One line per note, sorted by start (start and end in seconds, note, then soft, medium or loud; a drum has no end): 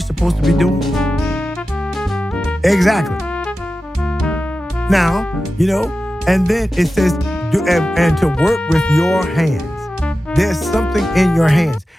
0.00 0.16 F#1 medium
0.17 0.54 G#1 medium
0.17 hi-hat pedal medium
0.17 ride medium
0.43 0.78 D3 medium
0.43 0.79 F#3 medium
0.43 0.79 G#3 medium
0.43 0.79 C#4 loud
0.43 snare medium
0.55 0.92 A#1 medium
0.55 0.92 A#5 medium
0.55 high tom soft
0.68 high tom medium
0.81 1.29 D3 medium
0.81 1.29 F#3 medium
0.81 1.29 G#3 medium
0.81 1.30 C#4 medium
0.81 snare medium
0.93 1.30 F#1 medium
0.93 1.20 D4 loud
0.93 1.24 G#5 medium
0.93 snare medium
0.93 hi-hat pedal medium
1.18 1.56 D#4 loud
1.18 kick medium
1.18 crash medium
1.31 1.68 A#1 medium
1.55 1.62 F4 medium
1.55 ride soft
1.68 2.05 D2 medium
1.68 1.92 G4 medium
1.68 hi-hat pedal soft
1.68 ride medium
1.93 2.06 G#4 medium
1.93 snare soft
1.93 ride medium
2.06 2.43 G2 medium
2.06 2.33 G4 medium
2.06 snare soft
2.31 2.43 F3 soft
2.31 2.44 G3 soft
2.31 2.44 A#3 soft
2.31 2.44 D4 medium
2.31 2.45 A#4 medium
2.31 kick soft
2.44 2.81 D#2 medium
2.44 2.56 A#4 medium
2.44 hi-hat pedal soft
2.44 ride medium
2.69 2.85 A#4 medium
2.69 snare medium
2.69 ride soft
2.81 3.18 D2 medium
2.81 3.05 F3 medium
2.81 3.05 G#3 soft
2.81 3.05 C4 soft
2.81 3.05 D4 medium
2.81 3.10 G#4 medium
2.81 ride medium
3.08 3.22 G4 medium
3.19 3.56 C2 medium
3.19 3.45 F4 medium
3.19 hi-hat pedal soft
3.19 ride medium
3.44 3.51 G#4 medium
3.44 ride soft
3.57 3.94 G1 medium
3.57 3.81 F4 medium
3.57 ride medium
3.82 3.94 D4 medium
3.95 4.32 D2 medium
3.95 4.20 F4 medium
3.95 hi-hat pedal soft
3.95 ride medium
4.20 4.32 D#3 medium
4.20 4.32 G3 medium
4.20 4.32 A#3 medium
4.20 4.32 D#4 medium
4.20 4.61 D#4 medium
4.20 kick medium
4.20 ride medium
4.32 4.69 C2 medium
4.60 4.72 D4 medium
4.70 5.07 A#1 medium
4.70 4.95 F4 medium
4.70 hi-hat pedal medium
4.70 ride medium
4.96 5.38 G4 medium
4.96 snare soft
5.08 5.45 G1 medium
5.08 ride medium
5.33 5.45 D#3 medium
5.33 5.45 G3 medium
5.33 5.45 A#3 medium
5.33 5.45 D4 medium
5.45 5.82 G#1 medium
5.45 hi-hat pedal medium
5.45 ride medium
5.73 5.87 A#4 medium
5.83 6.20 A#1 medium
5.83 6.60 G#4 medium
5.83 ride soft
6.21 6.58 B1 medium
6.21 hi-hat pedal medium
6.21 ride medium
6.46 ride soft
6.59 6.71 A#1 medium
6.71 6.83 G#1 soft
6.71 snare soft
6.84 6.95 F#1 medium
6.84 snare medium
6.96 7.33 C#2 medium
6.96 7.19 F#3 soft
6.96 7.19 G#3 medium
6.96 7.19 C#4 medium
6.96 7.19 D4 medium
6.96 7.21 D4 medium
6.96 snare soft
6.96 hi-hat pedal medium
7.21 7.62 D#4 medium
7.21 kick medium
7.21 crash medium
7.34 7.71 D#2 medium
7.58 7.94 G3 medium
7.58 7.94 A#3 medium
7.58 7.95 D4 medium
7.58 7.95 F4 medium
7.58 7.73 F4 medium
7.71 8.08 F2 medium
7.71 7.96 G4 medium
7.71 snare soft
7.71 hi-hat pedal medium
7.71 ride medium
7.96 8.08 G3 medium
7.96 8.09 A#3 medium
7.96 8.09 D4 medium
7.96 8.09 E4 medium
7.96 8.13 G#4 medium
7.96 kick medium
7.96 ride soft
8.09 8.23 E2 medium
8.09 8.36 G4 medium
8.09 ride soft
8.21 8.34 C2 soft
8.34 8.46 A#1 medium
8.34 8.71 A#4 medium
8.34 kick soft
8.46 8.84 G2 medium
8.46 hi-hat pedal medium
8.46 ride medium
8.72 9.45 A#4 loud
8.72 kick medium
8.72 ride medium
8.84 9.22 F2 medium
9.09 9.45 G#3 medium
9.09 9.45 A#3 medium
9.09 9.46 D#4 medium
9.09 9.46 G4 medium
9.22 9.59 D#2 medium
9.22 hi-hat pedal medium
9.22 ride medium
9.47 9.60 G#3 medium
9.47 9.60 C4 medium
9.47 9.60 D4 medium
9.47 9.60 G4 medium
9.47 ride soft
9.58 9.97 A#1 medium
9.58 9.65 G4 medium
9.58 ride medium
9.63 9.90 G#4 medium
9.88 10.00 G4 medium
9.98 10.13 D2 medium
9.98 hi-hat pedal soft
9.98 ride medium
10.02 10.12 D4 medium
10.11 10.23 A#1 medium
10.24 10.35 G#1 medium
10.24 10.60 D#4 medium
10.36 10.73 D#2 medium
10.36 ride soft
10.61 10.96 A#3 medium
10.61 10.97 D4 medium
10.61 10.97 F4 medium
10.61 11.03 F4 medium
10.61 10.97 G4 medium
10.61 snare soft
10.73 11.10 C2 medium
10.73 hi-hat pedal soft
10.73 ride medium
10.98 11.10 A#3 medium
10.98 11.11 D4 medium
10.98 11.11 F4 medium
10.98 11.11 G4 medium
10.98 11.38 G4 loud
10.98 snare medium
10.98 ride medium
11.11 11.48 A#1 medium
11.39 11.65 G#4 medium
11.48 11.78 F1 medium
11.48 hi-hat pedal medium
11.48 ride medium
11.66 11.78 A4 medium
11.73 ride soft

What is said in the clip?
supposed to be doing? Exactly. Now, you know, and then it says, do, and, and to work with your hands. There's something in your hands.